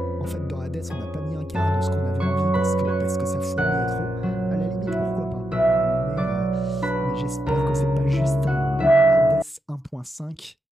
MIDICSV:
0, 0, Header, 1, 2, 480
1, 0, Start_track
1, 0, Key_signature, 3, "minor"
1, 0, Tempo, 663717
1, 1112, Time_signature, 3, 2, 24, 8
1, 2076, Tempo, 703400
1, 2556, Key_signature, 2, "minor"
1, 2556, Tempo, 652884
1, 5916, Tempo, 701754
1, 6790, End_track
2, 0, Start_track
2, 0, Title_t, "Harp"
2, 0, Program_c, 0, 46
2, 0, Note_on_c, 0, 41, 58
2, 0, Note_on_c, 0, 56, 53
2, 0, Note_on_c, 0, 61, 49
2, 0, Note_on_c, 0, 68, 56
2, 0, Note_on_c, 0, 71, 65
2, 0, Note_on_c, 0, 73, 55
2, 0, Note_on_c, 0, 80, 74
2, 0, Note_on_c, 0, 83, 84
2, 0, Note_on_c, 0, 85, 65
2, 165, Note_off_c, 0, 56, 0
2, 174, Note_on_c, 0, 56, 51
2, 642, Note_off_c, 0, 61, 0
2, 642, Note_off_c, 0, 80, 0
2, 648, Note_off_c, 0, 68, 0
2, 649, Note_on_c, 0, 61, 47
2, 652, Note_on_c, 0, 80, 79
2, 657, Note_on_c, 0, 68, 59
2, 1117, Note_on_c, 0, 42, 69
2, 1123, Note_on_c, 0, 81, 87
2, 1130, Note_on_c, 0, 69, 64
2, 1134, Note_off_c, 0, 80, 0
2, 1136, Note_off_c, 0, 41, 0
2, 1136, Note_off_c, 0, 83, 0
2, 1137, Note_off_c, 0, 56, 0
2, 1138, Note_off_c, 0, 68, 0
2, 1140, Note_off_c, 0, 71, 0
2, 1583, Note_off_c, 0, 85, 0
2, 1592, Note_on_c, 0, 85, 103
2, 1599, Note_off_c, 0, 73, 0
2, 1602, Note_on_c, 0, 54, 66
2, 1607, Note_on_c, 0, 73, 68
2, 1835, Note_on_c, 0, 83, 97
2, 1843, Note_on_c, 0, 71, 73
2, 2056, Note_off_c, 0, 61, 0
2, 2059, Note_on_c, 0, 61, 58
2, 2066, Note_off_c, 0, 85, 0
2, 2076, Note_off_c, 0, 73, 0
2, 2076, Note_on_c, 0, 66, 55
2, 2084, Note_on_c, 0, 73, 60
2, 2092, Note_on_c, 0, 85, 73
2, 2241, Note_off_c, 0, 83, 0
2, 2556, Note_on_c, 0, 34, 73
2, 2558, Note_on_c, 0, 90, 105
2, 2563, Note_on_c, 0, 78, 80
2, 2580, Note_off_c, 0, 42, 0
2, 2580, Note_off_c, 0, 71, 0
2, 2581, Note_off_c, 0, 81, 0
2, 2585, Note_off_c, 0, 69, 0
2, 3030, Note_off_c, 0, 54, 0
2, 3038, Note_on_c, 0, 54, 65
2, 3500, Note_off_c, 0, 66, 0
2, 3509, Note_on_c, 0, 66, 58
2, 3512, Note_on_c, 0, 64, 59
2, 3982, Note_on_c, 0, 35, 73
2, 3985, Note_on_c, 0, 88, 96
2, 3995, Note_on_c, 0, 76, 73
2, 4010, Note_off_c, 0, 64, 0
2, 4010, Note_off_c, 0, 85, 0
2, 4011, Note_off_c, 0, 34, 0
2, 4011, Note_off_c, 0, 61, 0
2, 4015, Note_off_c, 0, 73, 0
2, 4458, Note_off_c, 0, 54, 0
2, 4465, Note_on_c, 0, 54, 62
2, 4467, Note_on_c, 0, 86, 87
2, 4472, Note_on_c, 0, 74, 66
2, 4808, Note_off_c, 0, 88, 0
2, 4940, Note_off_c, 0, 66, 0
2, 4942, Note_on_c, 0, 62, 52
2, 4947, Note_on_c, 0, 66, 53
2, 4947, Note_on_c, 0, 83, 84
2, 4950, Note_on_c, 0, 71, 64
2, 5415, Note_on_c, 0, 37, 73
2, 5422, Note_on_c, 0, 82, 93
2, 5425, Note_off_c, 0, 90, 0
2, 5426, Note_on_c, 0, 70, 71
2, 5430, Note_off_c, 0, 78, 0
2, 5439, Note_off_c, 0, 86, 0
2, 5442, Note_off_c, 0, 74, 0
2, 5444, Note_off_c, 0, 35, 0
2, 5444, Note_off_c, 0, 62, 0
2, 5444, Note_off_c, 0, 83, 0
2, 5446, Note_off_c, 0, 71, 0
2, 5900, Note_on_c, 0, 61, 49
2, 5904, Note_on_c, 0, 64, 54
2, 6139, Note_on_c, 0, 78, 81
2, 6140, Note_off_c, 0, 66, 0
2, 6148, Note_on_c, 0, 66, 62
2, 6356, Note_on_c, 0, 38, 61
2, 6357, Note_off_c, 0, 76, 0
2, 6362, Note_off_c, 0, 54, 0
2, 6366, Note_on_c, 0, 54, 41
2, 6366, Note_on_c, 0, 76, 74
2, 6367, Note_off_c, 0, 64, 0
2, 6371, Note_on_c, 0, 59, 43
2, 6373, Note_off_c, 0, 59, 0
2, 6374, Note_on_c, 0, 59, 43
2, 6378, Note_on_c, 0, 62, 47
2, 6378, Note_on_c, 0, 64, 54
2, 6382, Note_off_c, 0, 62, 0
2, 6385, Note_on_c, 0, 62, 40
2, 6391, Note_off_c, 0, 61, 0
2, 6392, Note_off_c, 0, 37, 0
2, 6395, Note_off_c, 0, 59, 0
2, 6395, Note_off_c, 0, 82, 0
2, 6397, Note_off_c, 0, 70, 0
2, 6405, Note_off_c, 0, 62, 0
2, 6790, Note_off_c, 0, 38, 0
2, 6790, Note_off_c, 0, 54, 0
2, 6790, Note_off_c, 0, 64, 0
2, 6790, Note_off_c, 0, 66, 0
2, 6790, Note_off_c, 0, 76, 0
2, 6790, Note_off_c, 0, 78, 0
2, 6790, End_track
0, 0, End_of_file